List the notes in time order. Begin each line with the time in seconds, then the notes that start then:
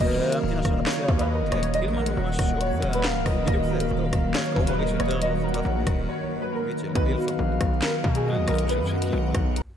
Already playing: D#3
0.00 D#1 D#3 F#3 A#3 F#4 D#5
0.04 A#4
0.21 A#4 F5
0.32 closed hi-hat
0.43 C#1
0.65 D#1, kick, cross-stick, closed hi-hat
0.86 C#5, snare, clap, closed hi-hat
1.08 D#2, kick
1.19 B4, closed hi-hat
1.30 A#4 D#5
1.41 F#1
1.52 D#1 C#5 D#5, cross-stick, closed hi-hat
1.63 closed hi-hat
1.74 D#5, closed hi-hat
1.85 A#1
1.95 A#4 F#5
2.06 closed hi-hat
2.17 D#1
2.39 D#1, kick, cross-stick, closed hi-hat
2.61 C#5, closed hi-hat
2.72 F#2
2.82 D#1, closed hi-hat
2.93 B4, closed hi-hat
3.04 A#4 F5, snare, clap
3.15 C#1
3.26 D#1 D#5, kick, cross-stick, open hi-hat
3.43 D#3 A#3
3.48 D#1 F#4 A#4 D#5, kick, closed hi-hat
3.69 C#1 A#4 F5
3.80 D#1, closed hi-hat
3.91 D#1
4.13 D#1, kick, cross-stick, closed hi-hat
4.34 C#5, snare, clap, closed hi-hat
4.56 D#1, kick
4.67 B4, closed hi-hat
4.78 A#4 D#5
4.99 D#1 C#5 D#5, cross-stick, closed hi-hat
5.11 closed hi-hat
5.22 D#5, closed hi-hat
5.43 A#4 F#5
5.54 closed hi-hat
5.65 A#1
5.87 D#1, kick, cross-stick, closed hi-hat
6.09 C#5
6.41 B4
6.52 A#4
6.91 D#3 B3
6.95 B1 F#3 B3 F#4 B4, kick, closed hi-hat
6.99 D#5
7.17 F#4 F5
7.28 closed hi-hat
7.39 A#1
7.61 B1, kick, cross-stick, closed hi-hat
7.82 A#4, snare, clap, closed hi-hat
8.04 B2, kick
8.15 G#4, closed hi-hat
8.26 F#4 D#5
8.37 D#2
8.48 B1 A#4 D#5, cross-stick, closed hi-hat
8.58 closed hi-hat
8.69 B4, closed hi-hat
8.80 F#2
8.91 F#4 F#5
9.02 closed hi-hat
9.13 B1
9.35 B1, kick, cross-stick, closed hi-hat
9.56 A#4, closed hi-hat